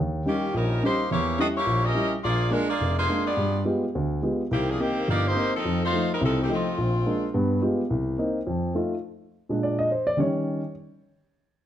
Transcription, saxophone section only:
0.28 0.53 D#3 medium
0.28 0.53 A#3 medium
0.28 0.53 C#4 medium
0.28 0.53 G4 medium
0.56 0.83 G3 medium
0.56 0.83 C#4 medium
0.56 0.83 D#4 medium
0.56 0.83 A#4 medium
0.85 1.10 A#3 medium
0.85 1.10 D#4 medium
0.85 1.10 G4 medium
0.85 1.10 C5 medium
1.12 1.38 A#3 medium
1.12 1.38 E4 medium
1.12 1.38 G4 medium
1.12 1.38 C#5 medium
1.41 1.48 C4 medium
1.41 1.48 F#4 medium
1.41 1.48 A4 medium
1.41 1.48 D#5 loud
1.57 1.83 A#3 medium
1.57 1.83 E4 medium
1.57 1.83 G4 medium
1.57 1.83 C#5 loud
1.85 2.13 C#4 medium
1.85 2.13 G4 medium
1.85 2.13 A#4 medium
1.85 2.13 D#5 loud
2.24 2.50 A#3 medium
2.24 2.50 F4 medium
2.24 2.51 G#4 medium
2.24 2.50 D5 loud
2.52 2.69 G#3 medium
2.52 2.69 D4 medium
2.52 2.68 F4 medium
2.52 2.69 A#4 medium
2.69 2.96 A#3 medium
2.69 2.96 F4 medium
2.69 2.96 G#4 medium
2.69 2.96 D5 medium
2.98 3.25 A#3 medium
2.98 3.25 F4 medium
2.98 3.24 G#4 medium
2.98 3.24 C5 medium
3.27 3.63 B3 medium
3.27 3.63 F4 medium
3.27 3.63 G#4 medium
3.27 3.64 D5 medium
4.53 4.68 D#3 medium
4.53 4.68 A#3 medium
4.53 4.68 C4 medium
4.53 4.68 G4 medium
4.70 4.80 F3 medium
4.70 4.80 A#3 medium
4.70 4.80 D4 medium
4.70 4.80 G#4 medium
4.81 5.09 D#3 medium
4.81 5.09 A#3 medium
4.81 5.09 C4 medium
4.81 5.09 G4 medium
5.10 5.25 A#3 medium
5.10 5.25 D#4 medium
5.10 5.25 G4 medium
5.10 5.25 D5 loud
5.27 5.54 A#3 medium
5.27 5.54 D#4 medium
5.27 5.54 G4 medium
5.27 5.54 C5 loud
5.56 5.81 F3 medium
5.56 5.81 C4 medium
5.56 5.81 D#4 medium
5.56 5.81 A4 medium
5.85 6.10 A3 medium
5.85 6.10 D#4 medium
5.85 6.10 F4 medium
5.85 6.10 C5 medium
6.14 6.23 G3 medium
6.14 6.23 C4 medium
6.14 6.23 D#4 medium
6.14 6.23 A#4 medium
6.25 6.39 F3 medium
6.25 6.39 C4 medium
6.25 6.39 D#4 medium
6.25 6.39 A4 medium
6.43 6.52 D#3 medium
6.43 6.52 A3 medium
6.43 6.52 C4 medium
6.43 6.52 G4 medium
6.54 6.78 A3 medium
6.54 7.32 C4 medium
6.54 6.78 D#4 medium
6.54 7.33 F4 medium

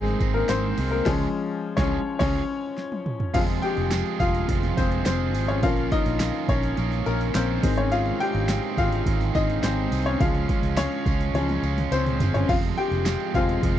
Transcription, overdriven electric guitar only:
0.00 0.20 G#3 medium
0.00 0.21 C4 medium
0.00 0.20 D#4 medium
0.00 0.18 G#4 medium
0.20 0.48 G#3 soft
0.20 0.49 C4 soft
0.20 0.49 D#4 medium
0.20 0.49 G#4 medium
0.49 0.77 G#2 medium
0.49 0.78 D#3 medium
0.49 0.78 G#3 medium
0.49 0.78 C4 medium
0.49 0.77 D#4 medium
0.49 0.76 G#4 medium
0.77 1.06 G#3 soft
0.77 1.06 C4 medium
0.77 1.06 D#4 soft
0.77 1.06 G#4 medium
1.06 1.25 C#3 loud
1.06 1.26 F3 medium
1.06 1.26 G#3 medium
1.06 1.26 F4 loud
1.06 1.27 G#4 medium
1.77 1.97 C#3 medium
1.77 1.97 F3 loud
1.77 1.98 G#3 loud
1.77 1.98 F4 medium
1.77 1.98 G#4 medium
2.20 2.39 F3 loud
2.20 2.40 G#3 medium
2.20 2.41 F4 loud
2.20 2.41 G#4 loud
3.34 3.63 F2 medium
3.34 3.63 C3 medium
3.34 3.64 F3 medium
3.34 3.63 G#3 medium
3.34 3.62 F4 loud
3.34 3.61 G#4 loud
3.62 3.89 F3 soft
3.62 3.91 G#3 medium
3.62 3.92 F4 medium
3.62 3.91 G#4 medium
3.90 4.20 F3 medium
3.90 4.20 G#3 medium
3.90 4.19 F4 medium
3.90 4.18 G#4 medium
4.19 4.48 F3 soft
4.19 4.48 G#3 soft
4.19 4.49 F4 soft
4.19 4.48 G#4 medium
4.48 4.77 F2 medium
4.48 4.77 C3 medium
4.48 4.78 F3 medium
4.48 4.77 G#3 medium
4.48 4.76 F4 medium
4.48 4.75 G#4 medium
4.76 5.04 F3 medium
4.76 5.05 G#3 medium
4.76 5.06 F4 medium
4.76 5.05 G#4 medium
5.05 5.34 F3 medium
5.05 5.35 G#3 medium
5.05 5.34 F4 medium
5.05 5.32 G#4 medium
5.34 5.62 F3 soft
5.34 5.63 G#3 soft
5.34 5.63 F4 medium
5.34 5.63 G#4 medium
5.62 5.91 A#2 medium
5.62 5.92 F3 medium
5.62 5.92 C#4 medium
5.62 5.92 F4 loud
5.62 5.90 A#4 medium
5.91 6.19 C#4 medium
5.91 6.20 F4 medium
5.91 6.20 A#4 medium
6.19 6.48 F3 medium
6.19 6.49 C#4 medium
6.19 6.49 F4 medium
6.19 6.47 A#4 medium
6.48 6.77 C#4 soft
6.48 6.77 F4 soft
6.48 6.77 A#4 medium
6.77 7.06 A#2 medium
6.77 7.06 F3 medium
6.77 7.06 C#4 medium
6.77 7.06 F4 loud
6.77 7.04 A#4 loud
7.05 7.34 C#4 medium
7.05 7.35 F4 medium
7.05 7.34 A#4 medium
7.34 7.63 F3 medium
7.34 7.63 C#4 medium
7.34 7.64 F4 medium
7.34 7.62 A#4 medium
7.63 7.91 G#3 soft
7.63 7.92 C4 medium
7.63 7.92 D#4 medium
7.63 7.92 G#4 medium
7.91 8.20 G#2 loud
7.91 8.21 D#3 loud
7.91 8.21 G#3 loud
7.91 8.21 C4 loud
7.91 8.20 D#4 medium
7.91 8.18 G#4 loud
8.20 8.47 G#3 medium
8.20 8.49 C4 medium
8.20 8.49 D#4 medium
8.20 8.49 G#4 medium
8.48 8.77 G#3 medium
8.48 8.78 C4 medium
8.48 8.77 D#4 medium
8.48 8.76 G#4 medium
8.77 9.06 G#3 soft
8.77 9.06 C4 soft
8.77 9.06 D#4 medium
8.77 9.06 G#4 medium
9.06 9.34 G#2 medium
9.06 9.35 D#3 medium
9.06 9.35 G#3 loud
9.06 9.35 C4 loud
9.06 9.35 D#4 medium
9.06 9.33 G#4 medium
9.34 9.61 G#3 soft
9.34 9.63 C4 medium
9.34 9.64 D#4 medium
9.34 9.63 G#4 medium
9.63 9.92 G#3 medium
9.63 9.92 C4 medium
9.63 9.91 D#4 medium
9.63 9.90 G#4 medium
9.91 10.20 G#3 soft
9.91 10.21 C4 soft
9.91 10.21 D#4 medium
9.91 10.20 G#4 medium
10.20 10.49 C#3 medium
10.20 10.49 F3 loud
10.20 10.49 G#3 medium
10.20 10.49 C#4 medium
10.20 10.47 F4 loud
10.48 10.77 G#3 soft
10.48 10.78 C#4 medium
10.48 10.77 F4 medium
10.77 11.06 F3 medium
10.77 11.06 G#3 medium
10.77 11.06 C#4 medium
10.77 11.04 F4 medium
11.06 11.35 G#3 soft
11.06 11.35 C#4 medium
11.06 11.34 F4 medium
11.35 11.63 C#3 medium
11.35 11.63 F3 loud
11.35 11.64 G#3 medium
11.35 11.63 C#4 medium
11.35 11.61 F4 loud
11.63 11.91 G#3 soft
11.63 11.92 C#4 medium
11.63 11.91 F4 medium
11.91 12.20 F3 medium
11.91 12.21 G#3 medium
11.91 12.20 C#4 medium
11.91 12.18 F4 medium
12.20 12.49 G#3 soft
12.20 12.49 C#4 medium
12.20 12.48 F4 medium
12.48 12.77 F2 medium
12.48 12.77 C3 medium
12.48 12.78 F3 loud
12.48 12.78 G#3 medium
12.48 12.77 C4 medium
12.48 12.76 F4 loud
12.77 13.04 F3 medium
12.77 13.05 G#3 soft
12.77 13.06 C4 medium
12.77 13.06 F4 medium
13.05 13.34 F3 medium
13.05 13.35 G#3 medium
13.05 13.34 C4 medium
13.05 13.33 F4 medium
13.34 13.63 F3 soft
13.34 13.63 G#3 medium
13.34 13.63 C4 medium
13.34 13.63 F4 medium
13.63 13.79 F2 medium
13.63 13.79 C3 medium
13.63 13.79 F3 medium
13.63 13.79 G#3 medium
13.63 13.79 C4 medium
13.63 13.79 F4 loud

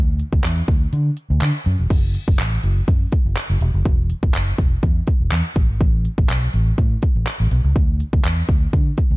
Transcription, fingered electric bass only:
0.00 0.21 D2 loud
0.33 0.40 D2 medium
0.44 0.61 E2 loud
0.68 0.85 D2 loud
0.93 1.09 D3 loud
1.30 1.38 D2 medium
1.42 1.50 D3 loud
1.66 1.75 F#2 medium
1.79 1.87 E1 medium
1.90 2.16 F#1 loud
2.28 2.36 F#1 medium
2.39 2.56 A1 loud
2.64 2.80 F#1 medium
2.88 3.04 F#2 loud
3.25 3.33 F#1 medium
3.50 3.57 F#1 medium
3.61 3.70 E1 medium
3.74 3.82 F#1 medium
3.85 4.11 E1 loud
4.23 4.31 E1 medium
4.34 4.51 F#1 loud
4.58 4.75 E1 medium
4.83 5.00 E2 loud
5.20 5.28 E1 medium
5.32 5.41 E2 loud
5.56 5.65 A1 loud
5.69 5.77 G#1 medium
5.81 6.06 A1 loud
6.18 6.26 A1 medium
6.29 6.46 B1 loud
6.54 6.70 A1 medium
6.78 6.95 A2 loud
7.16 7.23 A1 loud
7.40 7.48 A1 medium
7.51 7.60 B1 loud
7.64 7.72 C#2 medium
7.76 8.01 D2 loud
8.13 8.21 D2 medium
8.24 8.41 E2 medium
8.49 8.65 D2 loud
8.73 8.90 D3 loud
9.11 9.17 D2 medium

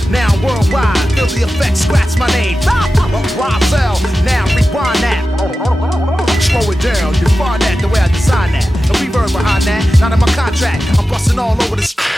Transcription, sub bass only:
0.00 0.36 C2 medium
0.71 1.17 C2 medium
1.37 2.45 D#2 loud
2.44 2.70 A#1 medium
2.70 3.18 D#1 medium
3.51 4.65 C2 loud
5.00 5.45 C2 medium
5.65 6.74 D#2 loud
6.72 7.73 A#1 medium
7.79 8.93 C2 medium
9.28 9.74 C2 medium
9.94 10.94 D#2 loud

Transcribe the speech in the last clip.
Now worldwide, feel the effects, scratch my name. Ah, Rozelle, now rewind that. Slow it down, you find that the way I design that. No reverb behind that, not in my contract. I'm busting all over this